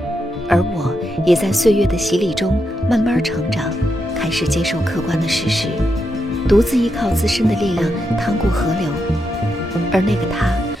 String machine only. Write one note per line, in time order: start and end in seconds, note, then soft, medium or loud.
0.00 6.45 A3 medium
0.00 2.87 D4 medium
0.00 1.18 F4 medium
0.00 2.34 D5 medium
0.00 1.18 F5 medium
1.40 8.57 C4 medium
1.91 6.45 E4 medium
2.28 8.57 C5 medium
2.87 6.46 E5 medium
6.46 10.75 A#3 medium
6.57 10.75 D4 medium
6.81 10.75 F4 medium
6.86 10.75 F5 medium
7.77 10.75 D5 medium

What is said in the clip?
而我也在岁月的洗礼中慢慢成长，开始接受客观的事实，独自依靠自身的力量趟过河流。而那个他，